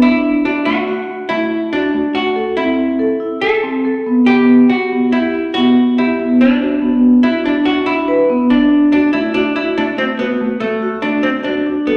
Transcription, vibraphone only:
0.02 D4
0.45 F#4
0.66 A3
0.88 F#4
1.30 A3
1.73 F#4
1.94 A3
2.36 A4
2.57 C4
2.99 A4
3.20 E4
3.42 A4
3.64 C4
3.85 A4
4.06 B3
4.28 B3
4.71 G4
4.92 B3
5.13 G4
5.56 B3
5.98 G4
6.19 B3
6.61 F#4
6.82 B3
7.23 F#4
7.44 D4
7.66 F#4
7.88 D4
8.08 B4
8.30 B3
8.50 D4
8.94 F#4
9.14 A3
9.36 F#4
9.78 A3
10.20 F#4
10.41 A3
10.82 F#4
11.04 A3
11.46 F#4
11.66 D4
11.87 A4

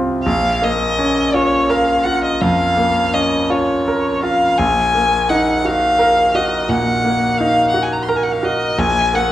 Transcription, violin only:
0.23 F5
0.64 D#5
1.34 C#5
1.70 F5
2.03 F#5
2.24 D#5
2.41 F5
3.13 D#5
3.51 C#5
4.23 F5
4.58 G#5
5.29 F#5
5.66 F5
6.35 D#5
6.69 F#5
7.37 F5
7.70 F#5
7.83 G#5
7.92 A#5
8.03 C6
8.08 A#5
8.16 G#5
8.23 F#5
8.32 F5
8.44 D#5
8.79 G#5
9.15 F#5

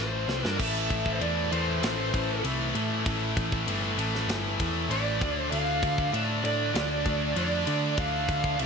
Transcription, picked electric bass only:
Already playing: A1
0.28 C2
0.44 G2
0.59 A1
0.90 A1
1.20 E2
1.52 E2
1.83 A1
2.14 A1
2.44 C2
2.75 A2
3.06 A1
3.37 A1
3.67 G1
3.98 A1
4.28 G1
4.60 E2
4.90 A1
5.22 D2
5.52 D2
5.83 D2
6.13 A2
6.44 A2
6.74 D2
7.06 D2
7.36 F2
7.67 D3
7.98 D2
8.29 D2
8.60 C2

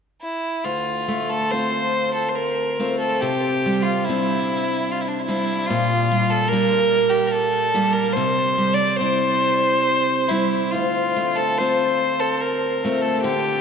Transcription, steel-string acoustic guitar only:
0.64 D2
1.08 A3
1.53 C4 F4
2.79 A3 C4 F4
3.22 C3
3.66 G3
4.09 G3 C4 D4
5.28 G3 C4 D4
5.70 A#2
6.12 G3
6.52 G3 A#3 D4
7.74 G3 A#3 D4
8.17 C3
8.58 G3
8.99 G3 C4 E4
10.30 G3 C4 E4
10.74 D2
11.16 A3
11.60 C4 F4
12.85 A3 C4 F4
13.24 D3

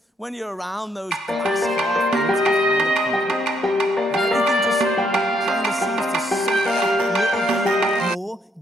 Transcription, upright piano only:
1.28 A#3 A#4 D5
1.45 G3 G4 G5
1.62 A#3 A#4 D5
1.95 A#3 A#4 D5
2.28 G3 G4 G5
2.46 G3 G4 G5
2.80 C4 C5 D#5
3.13 G3 G4 G5
3.29 C4 C5 D#5
3.63 G3 G4 G5
3.96 A#3 A#4 D5
4.14 G3 G4 G5
4.31 A#3 A#4 D5
4.64 A#3 A#4 D5
4.97 G3 G4 G5
5.14 G3 G4 G5
5.48 C4 C5 D#5
5.81 G3 G4 G5
5.98 C4 C5 D#5
6.31 G3 G4 G5
6.65 A#3 A#4 D5
6.82 G3 G4 G5
6.99 A#3 A#4 D5
7.32 A#3 A#4 D5
7.65 G3 G4 G5
7.82 G3 G4 G5

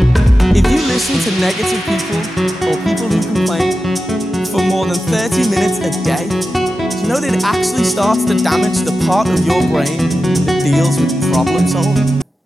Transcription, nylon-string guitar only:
0.15 G#3
0.40 F#3
0.64 F#4
0.89 F#3
1.14 E3
1.38 F#3
1.63 F#4
1.88 E4
2.12 E3
2.37 F#3
2.61 F#4
2.86 E4
3.11 E3
3.35 F#3
3.60 F#4
3.84 F#3
4.09 A3
4.33 F#3
4.58 F#4
4.83 F#3
5.07 E3
5.32 F#3
5.56 F#4
5.81 E4
6.06 E3
6.30 F#3
6.55 F#4
6.79 E4
7.04 E3
7.29 F#3
7.53 F#4
7.78 F#3
8.02 A3
8.27 F#3
8.52 F#4
8.76 F#3
9.01 E3
9.25 F#3
9.50 F#4
9.74 E4
9.99 E3
10.24 F#3
10.48 F#4
10.73 E4
10.97 E3
11.22 F#3
11.47 F#4
11.71 F#3
11.96 G#3

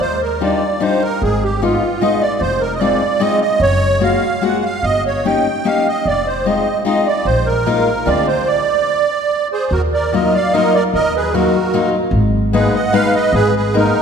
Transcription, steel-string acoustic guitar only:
0.41 G3 D4 D#4 F4
0.80 G3 D4 D#4 F4
1.62 G#3 B3 D#4 F4
2.01 G#3 B3 D#4 F4
2.81 G#3 C4 D#4 F4
3.20 G#3 C4 D#4 F4
4.00 G#3 A#3 F4 F#4
4.41 G#3 A#3 F4 F#4
5.25 A#3 C#4 D#4 G4
5.65 A#3 C#4 D#4 G4
6.46 G#3 C4 D#4 F4
6.85 G#3 C4 D#4 F4
7.66 G#3 A#3 D#4 F4
8.06 G#3 C4 D4 F4
10.13 F#3 A#3 D#4 F4
10.54 F#3 A#3 D#4 F4
11.34 F#3 A#3 D#4 F4
11.74 F#3 A#3 D#4 F4
12.53 G#3 A#3 B3 D#4
12.93 G#3 A#3 B3 D#4
13.74 G#3 A#3 B3 D#4

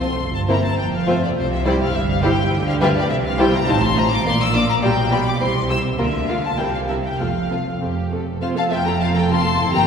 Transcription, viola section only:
0.49 A#3 C4
1.07 A3 C4
1.65 G3 E4
2.23 G3 E4
2.81 G3 F4
3.39 G3 E4
3.68 C4 D#4
3.96 C4 D#4
4.26 A#3 D4
4.55 A#3 D4
4.83 G3 F4
5.12 G3 F4
5.41 G3 E4
5.70 G3 E4
5.99 A#3 F4
6.28 A#3 F4
6.58 G3 C4
6.88 G3 C4
7.19 A3 C4
7.50 A3 C4
7.81 A3 C4
8.12 A3 C4
8.42 C4 F4
8.57 A3 A4
8.72 C4 F4
8.86 A3 A4
9.01 C4 F4
9.16 A3 A4
9.31 C4 F4
9.46 A3 A4
9.60 C4 E4
9.75 A#3 G4

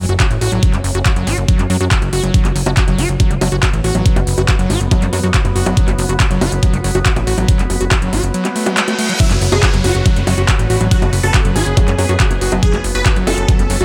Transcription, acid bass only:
0.09 F#4
0.20 F#4
0.41 F#4
0.52 F#3
0.63 F#3
0.73 G#3
0.95 F#4
1.06 F#4
1.16 F#3
1.27 F#4
1.49 F#3
1.59 G#3
1.70 F#3
1.81 F#4
1.91 F#4
2.13 F#4
2.24 F#3
2.34 F#3
2.45 G#3
2.66 F#4
2.77 F#4
2.88 F#3
2.99 F#4
3.20 F#3
3.31 G#3
3.41 F#3
3.52 F#4
3.63 F#4
3.84 F#4
3.95 F#3
4.06 F#3
4.16 G#3
4.38 F#4
4.48 F#4
4.59 F#3
4.70 F#4
4.91 F#3
5.02 G#3
5.13 F#3
5.24 F#4
5.34 F#4
5.56 F#4
5.66 F#3
5.77 F#3
5.88 G#3
6.09 F#4
6.20 F#4
6.31 F#3
6.41 F#4
6.63 F#3
6.73 G#3
6.84 F#3
6.95 F#4
7.06 F#4
7.27 F#4
7.38 F#3
7.48 F#3
7.59 G#3
7.81 F#4
7.91 F#4
8.02 F#3
8.13 F#4
8.34 F#3
8.45 G#3
8.56 A3
8.66 F#3
8.77 G#3
8.88 A3
8.99 A3
9.09 F#3
9.20 F#3
9.31 G#3
9.52 F#4
9.63 F#4
9.74 F#3
9.84 F#4
10.06 F#3
10.16 G#3
10.27 F#3
10.38 F#4
10.49 F#4
10.70 F#4
10.81 F#3
10.91 F#3
11.02 G#3
11.23 F#4
11.34 F#4
11.45 F#3
11.56 F#4
11.77 F#3
11.88 G#3
11.98 F#3
12.09 F#4
12.20 F#4
12.41 F#4
12.52 F#3
12.63 F#3
12.73 G#3
12.95 F#4
13.06 F#4
13.16 F#3
13.27 F#4
13.48 F#3
13.59 G#3
13.70 F#3
13.81 F#4

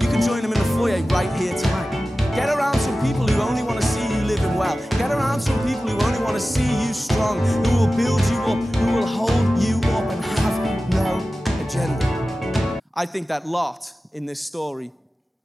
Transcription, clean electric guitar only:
0.00 muted clean electric guitar stroke
0.14 A#3 C4 F4 A4
0.28 muted clean electric guitar stroke
0.42 muted clean electric guitar stroke
0.56 muted clean electric guitar stroke
0.69 muted clean electric guitar stroke
0.96 muted clean electric guitar stroke
1.10 G3 D4 F#4 A4
1.24 muted clean electric guitar stroke
1.37 muted clean electric guitar stroke
1.51 G3 D4 F#4 A4
1.65 muted clean electric guitar stroke
1.78 muted clean electric guitar stroke
1.92 G3 D4 F#4 A4
2.06 muted clean electric guitar stroke
2.19 muted clean electric guitar stroke
2.33 G3 D4 F#4 A4
2.47 muted clean electric guitar stroke
2.60 muted clean electric guitar stroke
2.74 muted clean electric guitar stroke
2.87 muted clean electric guitar stroke
3.15 muted clean electric guitar stroke
3.28 D4 E4 A4 C#5
3.42 muted clean electric guitar stroke
3.55 muted clean electric guitar stroke
3.69 D4 E4 A4 C#5
3.96 muted clean electric guitar stroke
4.10 D4 E4 A4 C#5
4.24 muted clean electric guitar stroke
4.37 muted clean electric guitar stroke
4.51 muted clean electric guitar stroke
4.64 D4 E4 A4 C#5
4.78 muted clean electric guitar stroke
4.91 muted clean electric guitar stroke
5.05 muted clean electric guitar stroke
5.32 muted clean electric guitar stroke
5.46 C4 D4 G4 B4
5.60 muted clean electric guitar stroke
5.73 muted clean electric guitar stroke
5.87 C4 D4 G4 B4
6.14 muted clean electric guitar stroke
6.28 C4 D4 G4 B4
6.42 muted clean electric guitar stroke
6.55 muted clean electric guitar stroke
6.69 C4 D4 G4 B4
6.83 muted clean electric guitar stroke
6.96 muted clean electric guitar stroke
7.10 muted clean electric guitar stroke
7.23 muted clean electric guitar stroke
7.51 muted clean electric guitar stroke
7.64 A#3 C4 F4 A4
7.78 muted clean electric guitar stroke
7.92 muted clean electric guitar stroke
8.05 A#3 C4 F4 A4
8.19 muted clean electric guitar stroke
8.33 muted clean electric guitar stroke
8.46 A#3 C4 F4 A4
8.60 muted clean electric guitar stroke
8.74 muted clean electric guitar stroke
8.87 A#3 C4 F4 A4
9.01 muted clean electric guitar stroke
9.14 muted clean electric guitar stroke
9.28 muted clean electric guitar stroke
9.42 muted clean electric guitar stroke
9.69 muted clean electric guitar stroke
9.82 G3 D4 F#4 A4
9.96 muted clean electric guitar stroke
10.10 muted clean electric guitar stroke
10.23 G3 D4 F#4 A4
10.51 muted clean electric guitar stroke
10.64 G3 D4 F#4 A4
10.78 muted clean electric guitar stroke
10.92 muted clean electric guitar stroke
11.05 G3 D4 F#4 A4
11.19 muted clean electric guitar stroke
11.33 muted clean electric guitar stroke
11.46 muted clean electric guitar stroke
11.60 muted clean electric guitar stroke
11.87 muted clean electric guitar stroke
12.00 D4 E4 A4 C#5
12.14 muted clean electric guitar stroke
12.28 muted clean electric guitar stroke
12.42 D4 E4 A4 C#5
12.55 muted clean electric guitar stroke
12.69 muted clean electric guitar stroke

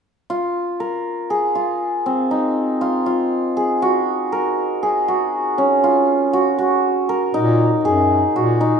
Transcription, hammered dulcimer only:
0.30 F4
0.80 A#4
1.30 G#4
1.55 F4
2.06 C4
2.31 D#4
2.81 F4
3.06 F4
3.57 G#4
3.82 F#4
4.32 A#4
4.83 G#4
5.08 F#4
5.58 C#4
5.84 F4
6.33 F#4
6.58 F#4
7.09 A#4
7.34 D#4
7.85 G#4
8.36 F#4
8.61 D#4

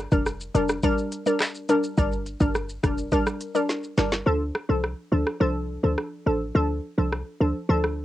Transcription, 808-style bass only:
0.12 F1
0.55 F1
1.98 G1
2.41 G1
2.84 F1
3.98 G1
4.26 D2
4.69 C2
5.12 D2
5.41 C2
5.84 D2
6.26 A1
6.55 D2
6.98 C2
7.40 D2
7.69 D2

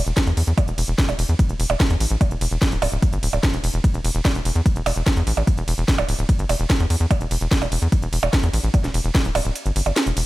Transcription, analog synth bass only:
0.07 E1
0.27 E2
0.37 E2
0.47 E2
0.68 E1
0.78 E1
0.88 E1
1.09 E1
1.19 E1
1.29 E2
1.49 E1
1.60 E1
1.70 E1
1.90 E2
2.00 A1
2.11 A1
2.31 E1
2.41 E1
2.51 E1
2.72 D1
2.82 D1
2.92 D1
3.13 G1
3.23 D1
3.33 D1
3.54 E1
3.64 E1
3.74 E1
3.94 E1
4.04 E1
4.15 E1
4.35 E1
4.45 E1
4.56 E2
4.76 E1
4.86 E1
4.96 E1
5.17 E2
5.27 A1
5.37 A1
5.58 E1
5.68 E1
5.78 E1
5.98 D1
6.09 D1
6.19 D1
6.39 G1
6.49 E1
6.60 E1
6.80 E2
6.90 E2
7.00 E2
7.21 E1
7.31 E1
7.41 E1
7.62 E1
7.72 E1
7.82 E2
8.02 E1
8.13 E1
8.23 E1
8.43 E2
8.54 A1
8.64 A1
8.84 E1
8.94 E1
9.04 E1
9.25 D1
9.35 D1
9.45 D1
9.66 G1
9.76 G1
9.86 G1
10.07 E1
10.17 E1

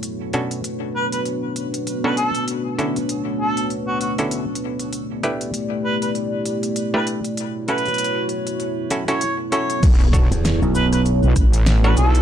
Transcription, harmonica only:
0.95 B4
1.13 B4
2.04 B4
2.17 A4
3.39 A4
3.87 F#4
4.01 F#4
5.84 B4
6.02 B4
6.95 B4
7.68 B4
9.09 C#5
9.51 C#5
10.75 B4
10.93 B4
11.84 B4
11.97 A4

